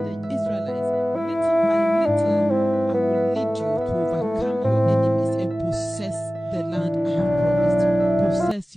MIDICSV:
0, 0, Header, 1, 3, 480
1, 0, Start_track
1, 0, Tempo, 943396
1, 588, Tempo, 886263
1, 1074, Time_signature, 3, 2, 24, 8
1, 1548, Tempo, 851064
1, 2988, Tempo, 835655
1, 4730, End_track
2, 0, Start_track
2, 0, Title_t, "Harp"
2, 0, Program_c, 0, 46
2, 0, Note_on_c, 0, 44, 48
2, 0, Note_on_c, 0, 56, 40
2, 0, Note_on_c, 0, 64, 37
2, 0, Note_on_c, 0, 71, 43
2, 0, Note_on_c, 0, 76, 44
2, 113, Note_off_c, 0, 76, 0
2, 119, Note_on_c, 0, 76, 54
2, 226, Note_off_c, 0, 71, 0
2, 232, Note_on_c, 0, 71, 42
2, 345, Note_off_c, 0, 76, 0
2, 351, Note_on_c, 0, 76, 42
2, 467, Note_off_c, 0, 71, 0
2, 473, Note_on_c, 0, 71, 39
2, 593, Note_off_c, 0, 76, 0
2, 599, Note_on_c, 0, 76, 45
2, 715, Note_off_c, 0, 64, 0
2, 722, Note_on_c, 0, 64, 38
2, 837, Note_off_c, 0, 56, 0
2, 843, Note_on_c, 0, 56, 42
2, 958, Note_off_c, 0, 64, 0
2, 965, Note_on_c, 0, 64, 41
2, 1076, Note_off_c, 0, 44, 0
2, 1082, Note_on_c, 0, 44, 48
2, 1198, Note_off_c, 0, 56, 0
2, 1204, Note_on_c, 0, 56, 41
2, 1314, Note_off_c, 0, 64, 0
2, 1321, Note_on_c, 0, 64, 40
2, 1434, Note_off_c, 0, 71, 0
2, 1441, Note_on_c, 0, 71, 38
2, 1552, Note_off_c, 0, 76, 0
2, 1558, Note_on_c, 0, 76, 45
2, 1664, Note_off_c, 0, 71, 0
2, 1671, Note_on_c, 0, 71, 42
2, 1789, Note_off_c, 0, 76, 0
2, 1796, Note_on_c, 0, 76, 41
2, 1919, Note_off_c, 0, 71, 0
2, 1926, Note_on_c, 0, 71, 40
2, 2038, Note_off_c, 0, 76, 0
2, 2044, Note_on_c, 0, 76, 44
2, 2153, Note_off_c, 0, 64, 0
2, 2160, Note_on_c, 0, 64, 40
2, 2273, Note_off_c, 0, 56, 0
2, 2280, Note_on_c, 0, 56, 39
2, 2385, Note_off_c, 0, 64, 0
2, 2391, Note_on_c, 0, 64, 41
2, 2512, Note_on_c, 0, 45, 51
2, 2530, Note_off_c, 0, 44, 0
2, 2532, Note_off_c, 0, 56, 0
2, 2532, Note_off_c, 0, 71, 0
2, 2631, Note_on_c, 0, 52, 37
2, 2743, Note_off_c, 0, 64, 0
2, 2750, Note_on_c, 0, 64, 44
2, 2874, Note_on_c, 0, 69, 39
2, 2994, Note_off_c, 0, 76, 0
2, 3001, Note_on_c, 0, 76, 48
2, 3119, Note_off_c, 0, 69, 0
2, 3126, Note_on_c, 0, 69, 40
2, 3239, Note_off_c, 0, 76, 0
2, 3246, Note_on_c, 0, 76, 44
2, 3358, Note_off_c, 0, 69, 0
2, 3365, Note_on_c, 0, 69, 40
2, 3480, Note_off_c, 0, 76, 0
2, 3487, Note_on_c, 0, 76, 46
2, 3601, Note_off_c, 0, 64, 0
2, 3608, Note_on_c, 0, 64, 41
2, 3716, Note_off_c, 0, 52, 0
2, 3722, Note_on_c, 0, 52, 39
2, 3832, Note_off_c, 0, 64, 0
2, 3838, Note_on_c, 0, 64, 44
2, 3959, Note_on_c, 0, 35, 49
2, 3969, Note_off_c, 0, 45, 0
2, 3972, Note_off_c, 0, 69, 0
2, 3973, Note_off_c, 0, 52, 0
2, 4074, Note_on_c, 0, 47, 38
2, 4184, Note_off_c, 0, 64, 0
2, 4191, Note_on_c, 0, 64, 47
2, 4314, Note_on_c, 0, 68, 44
2, 4427, Note_off_c, 0, 76, 0
2, 4434, Note_on_c, 0, 76, 46
2, 4550, Note_off_c, 0, 68, 0
2, 4557, Note_on_c, 0, 68, 44
2, 4673, Note_off_c, 0, 76, 0
2, 4680, Note_on_c, 0, 76, 47
2, 4730, Note_off_c, 0, 35, 0
2, 4730, Note_off_c, 0, 47, 0
2, 4730, Note_off_c, 0, 64, 0
2, 4730, Note_off_c, 0, 68, 0
2, 4730, Note_off_c, 0, 76, 0
2, 4730, End_track
3, 0, Start_track
3, 0, Title_t, "Bassoon"
3, 0, Program_c, 1, 70
3, 0, Note_on_c, 1, 59, 92
3, 105, Note_off_c, 1, 59, 0
3, 345, Note_on_c, 1, 59, 72
3, 587, Note_on_c, 1, 64, 94
3, 595, Note_off_c, 1, 59, 0
3, 1077, Note_on_c, 1, 62, 94
3, 1085, Note_off_c, 1, 64, 0
3, 1315, Note_on_c, 1, 60, 76
3, 1323, Note_off_c, 1, 62, 0
3, 1550, Note_off_c, 1, 60, 0
3, 1554, Note_on_c, 1, 59, 80
3, 1788, Note_off_c, 1, 59, 0
3, 1791, Note_on_c, 1, 57, 65
3, 2025, Note_on_c, 1, 59, 83
3, 2034, Note_off_c, 1, 57, 0
3, 2275, Note_on_c, 1, 57, 69
3, 2283, Note_off_c, 1, 59, 0
3, 2389, Note_on_c, 1, 59, 67
3, 2398, Note_off_c, 1, 57, 0
3, 2508, Note_off_c, 1, 59, 0
3, 2517, Note_on_c, 1, 60, 90
3, 2985, Note_off_c, 1, 60, 0
3, 3717, Note_on_c, 1, 62, 92
3, 4666, Note_on_c, 1, 65, 68
3, 4675, Note_off_c, 1, 62, 0
3, 4730, Note_off_c, 1, 65, 0
3, 4730, End_track
0, 0, End_of_file